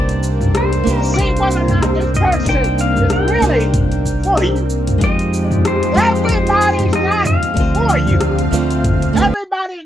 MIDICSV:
0, 0, Header, 1, 6, 480
1, 0, Start_track
1, 0, Key_signature, -3, "minor"
1, 0, Tempo, 638298
1, 1851, Time_signature, 4, 2, 24, 8
1, 7024, End_track
2, 0, Start_track
2, 0, Title_t, "Pedal steel guitar"
2, 0, Program_c, 0, 26
2, 0, Note_on_c, 0, 74, 101
2, 431, Note_on_c, 0, 72, 91
2, 432, Note_off_c, 0, 74, 0
2, 732, Note_off_c, 0, 72, 0
2, 732, Note_on_c, 0, 70, 91
2, 825, Note_off_c, 0, 70, 0
2, 857, Note_on_c, 0, 74, 73
2, 898, Note_off_c, 0, 74, 0
2, 909, Note_on_c, 0, 72, 96
2, 1590, Note_off_c, 0, 72, 0
2, 1628, Note_on_c, 0, 75, 102
2, 1867, Note_off_c, 0, 75, 0
2, 1873, Note_on_c, 0, 79, 119
2, 2108, Note_off_c, 0, 79, 0
2, 2111, Note_on_c, 0, 77, 96
2, 2348, Note_off_c, 0, 77, 0
2, 2351, Note_on_c, 0, 79, 99
2, 3511, Note_off_c, 0, 79, 0
2, 3788, Note_on_c, 0, 75, 102
2, 4104, Note_off_c, 0, 75, 0
2, 4104, Note_on_c, 0, 74, 102
2, 4230, Note_off_c, 0, 74, 0
2, 4267, Note_on_c, 0, 72, 95
2, 4699, Note_on_c, 0, 74, 76
2, 4706, Note_off_c, 0, 72, 0
2, 4738, Note_off_c, 0, 74, 0
2, 4751, Note_on_c, 0, 72, 97
2, 5191, Note_off_c, 0, 72, 0
2, 5231, Note_on_c, 0, 75, 99
2, 5463, Note_off_c, 0, 75, 0
2, 5466, Note_on_c, 0, 77, 110
2, 7024, Note_off_c, 0, 77, 0
2, 7024, End_track
3, 0, Start_track
3, 0, Title_t, "Nylon-string guitar"
3, 0, Program_c, 1, 24
3, 0, Note_on_c, 1, 58, 84
3, 0, Note_on_c, 1, 62, 77
3, 0, Note_on_c, 1, 63, 77
3, 0, Note_on_c, 1, 67, 71
3, 0, Note_on_c, 1, 72, 94
3, 617, Note_off_c, 1, 58, 0
3, 622, Note_off_c, 1, 62, 0
3, 628, Note_off_c, 1, 63, 0
3, 629, Note_on_c, 1, 58, 96
3, 634, Note_off_c, 1, 67, 0
3, 639, Note_on_c, 1, 62, 86
3, 640, Note_off_c, 1, 72, 0
3, 652, Note_on_c, 1, 63, 84
3, 664, Note_on_c, 1, 67, 82
3, 675, Note_on_c, 1, 72, 99
3, 1815, Note_off_c, 1, 58, 0
3, 1820, Note_off_c, 1, 62, 0
3, 1827, Note_off_c, 1, 63, 0
3, 1828, Note_on_c, 1, 58, 88
3, 1833, Note_off_c, 1, 67, 0
3, 1838, Note_off_c, 1, 72, 0
3, 1840, Note_on_c, 1, 62, 78
3, 1852, Note_on_c, 1, 63, 77
3, 1864, Note_on_c, 1, 67, 77
3, 1877, Note_on_c, 1, 72, 97
3, 2534, Note_off_c, 1, 58, 0
3, 2540, Note_off_c, 1, 62, 0
3, 2546, Note_off_c, 1, 63, 0
3, 2547, Note_on_c, 1, 58, 94
3, 2552, Note_off_c, 1, 67, 0
3, 2559, Note_off_c, 1, 72, 0
3, 2559, Note_on_c, 1, 62, 86
3, 2571, Note_on_c, 1, 63, 78
3, 2583, Note_on_c, 1, 67, 87
3, 2595, Note_on_c, 1, 72, 105
3, 3734, Note_off_c, 1, 58, 0
3, 3740, Note_off_c, 1, 62, 0
3, 3746, Note_off_c, 1, 63, 0
3, 3746, Note_on_c, 1, 56, 88
3, 3752, Note_off_c, 1, 67, 0
3, 3758, Note_off_c, 1, 72, 0
3, 3759, Note_on_c, 1, 63, 79
3, 3770, Note_on_c, 1, 65, 81
3, 3782, Note_on_c, 1, 67, 84
3, 3793, Note_on_c, 1, 72, 95
3, 4453, Note_off_c, 1, 56, 0
3, 4460, Note_off_c, 1, 63, 0
3, 4465, Note_off_c, 1, 65, 0
3, 4469, Note_on_c, 1, 56, 94
3, 4471, Note_off_c, 1, 67, 0
3, 4477, Note_off_c, 1, 72, 0
3, 4482, Note_on_c, 1, 63, 84
3, 4492, Note_on_c, 1, 65, 88
3, 4506, Note_on_c, 1, 67, 88
3, 4517, Note_on_c, 1, 72, 98
3, 5655, Note_off_c, 1, 56, 0
3, 5661, Note_off_c, 1, 63, 0
3, 5667, Note_off_c, 1, 65, 0
3, 5669, Note_on_c, 1, 57, 85
3, 5673, Note_off_c, 1, 67, 0
3, 5679, Note_off_c, 1, 72, 0
3, 5680, Note_on_c, 1, 62, 84
3, 5692, Note_on_c, 1, 60, 74
3, 5705, Note_on_c, 1, 65, 84
3, 5717, Note_on_c, 1, 72, 95
3, 6375, Note_off_c, 1, 57, 0
3, 6381, Note_off_c, 1, 62, 0
3, 6387, Note_off_c, 1, 60, 0
3, 6393, Note_off_c, 1, 65, 0
3, 6398, Note_on_c, 1, 57, 90
3, 6399, Note_off_c, 1, 72, 0
3, 6405, Note_on_c, 1, 62, 84
3, 6412, Note_on_c, 1, 60, 85
3, 6417, Note_on_c, 1, 65, 88
3, 6423, Note_on_c, 1, 72, 103
3, 6857, Note_off_c, 1, 57, 0
3, 6866, Note_on_c, 1, 57, 100
3, 6867, Note_off_c, 1, 62, 0
3, 6870, Note_off_c, 1, 60, 0
3, 6873, Note_off_c, 1, 65, 0
3, 6876, Note_off_c, 1, 72, 0
3, 6878, Note_on_c, 1, 62, 95
3, 6890, Note_on_c, 1, 60, 93
3, 6902, Note_on_c, 1, 65, 90
3, 6914, Note_on_c, 1, 71, 108
3, 7024, Note_off_c, 1, 57, 0
3, 7024, Note_off_c, 1, 60, 0
3, 7024, Note_off_c, 1, 62, 0
3, 7024, Note_off_c, 1, 65, 0
3, 7024, Note_off_c, 1, 71, 0
3, 7024, End_track
4, 0, Start_track
4, 0, Title_t, "Analog synth pad"
4, 0, Program_c, 2, 89
4, 0, Note_on_c, 2, 58, 85
4, 0, Note_on_c, 2, 60, 81
4, 3741, Note_off_c, 2, 58, 0
4, 3741, Note_off_c, 2, 60, 0
4, 3772, Note_on_c, 2, 53, 88
4, 3772, Note_on_c, 2, 56, 81
4, 3774, Note_on_c, 2, 67, 98
4, 5673, Note_off_c, 2, 56, 0
4, 5674, Note_off_c, 2, 67, 0
4, 5688, Note_on_c, 2, 50, 92
4, 5689, Note_on_c, 2, 60, 85
4, 5689, Note_on_c, 2, 77, 103
4, 7024, Note_off_c, 2, 50, 0
4, 7024, Note_off_c, 2, 53, 0
4, 7024, Note_off_c, 2, 60, 0
4, 7024, Note_off_c, 2, 77, 0
4, 7024, End_track
5, 0, Start_track
5, 0, Title_t, "Fretless electric bass"
5, 0, Program_c, 3, 35
5, 0, Note_on_c, 3, 36, 95
5, 617, Note_off_c, 3, 36, 0
5, 653, Note_on_c, 3, 36, 93
5, 1817, Note_off_c, 3, 36, 0
5, 1851, Note_on_c, 3, 36, 91
5, 2536, Note_off_c, 3, 36, 0
5, 2572, Note_on_c, 3, 36, 88
5, 3737, Note_off_c, 3, 36, 0
5, 3771, Note_on_c, 3, 41, 88
5, 4456, Note_off_c, 3, 41, 0
5, 4491, Note_on_c, 3, 41, 94
5, 5656, Note_off_c, 3, 41, 0
5, 5691, Note_on_c, 3, 38, 91
5, 6376, Note_off_c, 3, 38, 0
5, 6410, Note_on_c, 3, 38, 96
5, 7020, Note_off_c, 3, 38, 0
5, 7024, End_track
6, 0, Start_track
6, 0, Title_t, "Drums"
6, 67, Note_on_c, 9, 42, 29
6, 70, Note_on_c, 9, 69, 23
6, 142, Note_off_c, 9, 42, 0
6, 146, Note_off_c, 9, 69, 0
6, 175, Note_on_c, 9, 69, 76
6, 250, Note_off_c, 9, 69, 0
6, 306, Note_on_c, 9, 45, 83
6, 310, Note_on_c, 9, 69, 34
6, 382, Note_off_c, 9, 45, 0
6, 385, Note_off_c, 9, 69, 0
6, 411, Note_on_c, 9, 37, 97
6, 411, Note_on_c, 9, 42, 65
6, 415, Note_on_c, 9, 69, 44
6, 487, Note_off_c, 9, 37, 0
6, 487, Note_off_c, 9, 42, 0
6, 490, Note_off_c, 9, 69, 0
6, 546, Note_on_c, 9, 42, 41
6, 550, Note_on_c, 9, 69, 21
6, 621, Note_off_c, 9, 42, 0
6, 625, Note_off_c, 9, 69, 0
6, 655, Note_on_c, 9, 69, 82
6, 730, Note_off_c, 9, 69, 0
6, 790, Note_on_c, 9, 69, 32
6, 865, Note_off_c, 9, 69, 0
6, 891, Note_on_c, 9, 36, 114
6, 892, Note_on_c, 9, 42, 65
6, 896, Note_on_c, 9, 69, 45
6, 966, Note_off_c, 9, 36, 0
6, 967, Note_off_c, 9, 42, 0
6, 971, Note_off_c, 9, 69, 0
6, 1027, Note_on_c, 9, 42, 31
6, 1030, Note_on_c, 9, 69, 22
6, 1102, Note_off_c, 9, 42, 0
6, 1106, Note_off_c, 9, 69, 0
6, 1135, Note_on_c, 9, 69, 72
6, 1210, Note_off_c, 9, 69, 0
6, 1266, Note_on_c, 9, 42, 29
6, 1266, Note_on_c, 9, 45, 75
6, 1270, Note_on_c, 9, 69, 31
6, 1341, Note_off_c, 9, 42, 0
6, 1341, Note_off_c, 9, 45, 0
6, 1345, Note_off_c, 9, 69, 0
6, 1373, Note_on_c, 9, 37, 91
6, 1373, Note_on_c, 9, 42, 57
6, 1376, Note_on_c, 9, 69, 43
6, 1448, Note_off_c, 9, 37, 0
6, 1448, Note_off_c, 9, 42, 0
6, 1451, Note_off_c, 9, 69, 0
6, 1511, Note_on_c, 9, 69, 23
6, 1586, Note_off_c, 9, 69, 0
6, 1612, Note_on_c, 9, 45, 76
6, 1615, Note_on_c, 9, 69, 83
6, 1687, Note_off_c, 9, 45, 0
6, 1690, Note_off_c, 9, 69, 0
6, 1747, Note_on_c, 9, 42, 44
6, 1751, Note_on_c, 9, 69, 36
6, 1822, Note_off_c, 9, 42, 0
6, 1826, Note_off_c, 9, 69, 0
6, 1851, Note_on_c, 9, 36, 120
6, 1852, Note_on_c, 9, 42, 62
6, 1856, Note_on_c, 9, 69, 44
6, 1926, Note_off_c, 9, 36, 0
6, 1927, Note_off_c, 9, 42, 0
6, 1931, Note_off_c, 9, 69, 0
6, 1987, Note_on_c, 9, 42, 31
6, 1990, Note_on_c, 9, 69, 22
6, 2062, Note_off_c, 9, 42, 0
6, 2066, Note_off_c, 9, 69, 0
6, 2095, Note_on_c, 9, 69, 71
6, 2170, Note_off_c, 9, 69, 0
6, 2226, Note_on_c, 9, 45, 88
6, 2230, Note_on_c, 9, 69, 32
6, 2302, Note_off_c, 9, 45, 0
6, 2305, Note_off_c, 9, 69, 0
6, 2331, Note_on_c, 9, 37, 92
6, 2331, Note_on_c, 9, 42, 68
6, 2335, Note_on_c, 9, 69, 46
6, 2406, Note_off_c, 9, 37, 0
6, 2406, Note_off_c, 9, 42, 0
6, 2410, Note_off_c, 9, 69, 0
6, 2465, Note_on_c, 9, 42, 42
6, 2469, Note_on_c, 9, 69, 20
6, 2541, Note_off_c, 9, 42, 0
6, 2544, Note_off_c, 9, 69, 0
6, 2574, Note_on_c, 9, 69, 81
6, 2649, Note_off_c, 9, 69, 0
6, 2708, Note_on_c, 9, 69, 29
6, 2784, Note_off_c, 9, 69, 0
6, 2810, Note_on_c, 9, 36, 115
6, 2810, Note_on_c, 9, 42, 61
6, 2810, Note_on_c, 9, 45, 75
6, 2814, Note_on_c, 9, 69, 42
6, 2885, Note_off_c, 9, 36, 0
6, 2885, Note_off_c, 9, 42, 0
6, 2885, Note_off_c, 9, 45, 0
6, 2889, Note_off_c, 9, 69, 0
6, 2945, Note_on_c, 9, 42, 30
6, 2949, Note_on_c, 9, 69, 22
6, 3020, Note_off_c, 9, 42, 0
6, 3024, Note_off_c, 9, 69, 0
6, 3050, Note_on_c, 9, 36, 62
6, 3053, Note_on_c, 9, 69, 75
6, 3125, Note_off_c, 9, 36, 0
6, 3128, Note_off_c, 9, 69, 0
6, 3185, Note_on_c, 9, 42, 29
6, 3188, Note_on_c, 9, 69, 30
6, 3260, Note_off_c, 9, 42, 0
6, 3264, Note_off_c, 9, 69, 0
6, 3289, Note_on_c, 9, 37, 87
6, 3289, Note_on_c, 9, 42, 63
6, 3293, Note_on_c, 9, 69, 41
6, 3364, Note_off_c, 9, 37, 0
6, 3364, Note_off_c, 9, 42, 0
6, 3368, Note_off_c, 9, 69, 0
6, 3428, Note_on_c, 9, 69, 23
6, 3503, Note_off_c, 9, 69, 0
6, 3533, Note_on_c, 9, 69, 73
6, 3608, Note_off_c, 9, 69, 0
6, 3665, Note_on_c, 9, 42, 47
6, 3665, Note_on_c, 9, 45, 66
6, 3669, Note_on_c, 9, 69, 33
6, 3741, Note_off_c, 9, 42, 0
6, 3741, Note_off_c, 9, 45, 0
6, 3744, Note_off_c, 9, 69, 0
6, 3770, Note_on_c, 9, 36, 121
6, 3770, Note_on_c, 9, 42, 67
6, 3774, Note_on_c, 9, 69, 40
6, 3845, Note_off_c, 9, 36, 0
6, 3845, Note_off_c, 9, 42, 0
6, 3849, Note_off_c, 9, 69, 0
6, 3904, Note_on_c, 9, 42, 31
6, 3907, Note_on_c, 9, 69, 21
6, 3979, Note_off_c, 9, 42, 0
6, 3983, Note_off_c, 9, 69, 0
6, 4013, Note_on_c, 9, 69, 72
6, 4089, Note_off_c, 9, 69, 0
6, 4143, Note_on_c, 9, 45, 86
6, 4146, Note_on_c, 9, 69, 34
6, 4218, Note_off_c, 9, 45, 0
6, 4222, Note_off_c, 9, 69, 0
6, 4249, Note_on_c, 9, 37, 104
6, 4249, Note_on_c, 9, 42, 72
6, 4253, Note_on_c, 9, 69, 42
6, 4325, Note_off_c, 9, 37, 0
6, 4325, Note_off_c, 9, 42, 0
6, 4328, Note_off_c, 9, 69, 0
6, 4383, Note_on_c, 9, 42, 45
6, 4386, Note_on_c, 9, 69, 20
6, 4458, Note_off_c, 9, 42, 0
6, 4462, Note_off_c, 9, 69, 0
6, 4493, Note_on_c, 9, 69, 76
6, 4568, Note_off_c, 9, 69, 0
6, 4627, Note_on_c, 9, 69, 30
6, 4702, Note_off_c, 9, 69, 0
6, 4729, Note_on_c, 9, 42, 67
6, 4730, Note_on_c, 9, 36, 110
6, 4733, Note_on_c, 9, 69, 42
6, 4805, Note_off_c, 9, 36, 0
6, 4805, Note_off_c, 9, 42, 0
6, 4808, Note_off_c, 9, 69, 0
6, 4864, Note_on_c, 9, 42, 31
6, 4867, Note_on_c, 9, 69, 23
6, 4939, Note_off_c, 9, 42, 0
6, 4942, Note_off_c, 9, 69, 0
6, 4974, Note_on_c, 9, 69, 72
6, 5049, Note_off_c, 9, 69, 0
6, 5104, Note_on_c, 9, 42, 32
6, 5104, Note_on_c, 9, 45, 73
6, 5108, Note_on_c, 9, 69, 31
6, 5180, Note_off_c, 9, 42, 0
6, 5180, Note_off_c, 9, 45, 0
6, 5183, Note_off_c, 9, 69, 0
6, 5211, Note_on_c, 9, 37, 100
6, 5211, Note_on_c, 9, 42, 66
6, 5215, Note_on_c, 9, 69, 41
6, 5286, Note_off_c, 9, 37, 0
6, 5286, Note_off_c, 9, 42, 0
6, 5290, Note_off_c, 9, 69, 0
6, 5349, Note_on_c, 9, 69, 22
6, 5425, Note_off_c, 9, 69, 0
6, 5451, Note_on_c, 9, 45, 89
6, 5455, Note_on_c, 9, 69, 72
6, 5526, Note_off_c, 9, 45, 0
6, 5530, Note_off_c, 9, 69, 0
6, 5585, Note_on_c, 9, 42, 48
6, 5589, Note_on_c, 9, 69, 33
6, 5660, Note_off_c, 9, 42, 0
6, 5664, Note_off_c, 9, 69, 0
6, 5690, Note_on_c, 9, 36, 121
6, 5691, Note_on_c, 9, 42, 66
6, 5695, Note_on_c, 9, 69, 41
6, 5765, Note_off_c, 9, 36, 0
6, 5766, Note_off_c, 9, 42, 0
6, 5770, Note_off_c, 9, 69, 0
6, 5826, Note_on_c, 9, 42, 33
6, 5830, Note_on_c, 9, 69, 22
6, 5901, Note_off_c, 9, 42, 0
6, 5905, Note_off_c, 9, 69, 0
6, 5935, Note_on_c, 9, 69, 77
6, 6010, Note_off_c, 9, 69, 0
6, 6066, Note_on_c, 9, 45, 91
6, 6070, Note_on_c, 9, 69, 33
6, 6141, Note_off_c, 9, 45, 0
6, 6145, Note_off_c, 9, 69, 0
6, 6170, Note_on_c, 9, 37, 105
6, 6170, Note_on_c, 9, 42, 73
6, 6174, Note_on_c, 9, 69, 47
6, 6246, Note_off_c, 9, 37, 0
6, 6246, Note_off_c, 9, 42, 0
6, 6249, Note_off_c, 9, 69, 0
6, 6306, Note_on_c, 9, 42, 45
6, 6310, Note_on_c, 9, 69, 21
6, 6381, Note_off_c, 9, 42, 0
6, 6385, Note_off_c, 9, 69, 0
6, 6414, Note_on_c, 9, 69, 78
6, 6490, Note_off_c, 9, 69, 0
6, 6546, Note_on_c, 9, 42, 32
6, 6550, Note_on_c, 9, 69, 31
6, 6621, Note_off_c, 9, 42, 0
6, 6625, Note_off_c, 9, 69, 0
6, 6650, Note_on_c, 9, 36, 112
6, 6651, Note_on_c, 9, 42, 71
6, 6651, Note_on_c, 9, 45, 81
6, 6655, Note_on_c, 9, 69, 40
6, 6725, Note_off_c, 9, 36, 0
6, 6726, Note_off_c, 9, 42, 0
6, 6726, Note_off_c, 9, 45, 0
6, 6730, Note_off_c, 9, 69, 0
6, 6786, Note_on_c, 9, 42, 33
6, 6789, Note_on_c, 9, 69, 21
6, 6861, Note_off_c, 9, 42, 0
6, 6864, Note_off_c, 9, 69, 0
6, 6891, Note_on_c, 9, 36, 60
6, 6895, Note_on_c, 9, 69, 73
6, 6966, Note_off_c, 9, 36, 0
6, 6970, Note_off_c, 9, 69, 0
6, 7024, End_track
0, 0, End_of_file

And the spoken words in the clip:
to see whether or not this person is really for you. Everybody's not for you. Everybody's